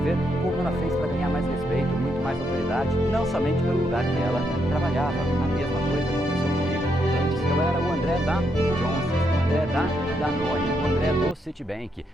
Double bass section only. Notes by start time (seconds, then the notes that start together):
Already playing: F1
0.50 F1
1.08 F1
1.66 F1
2.23 F1
2.81 F1
3.38 F1
3.96 F1
4.54 F1
5.10 F1
5.68 F1
6.25 F1
6.83 F1
7.40 F1
7.97 F1
8.54 F1
9.12 F1
9.69 F1
10.26 F1
10.83 F1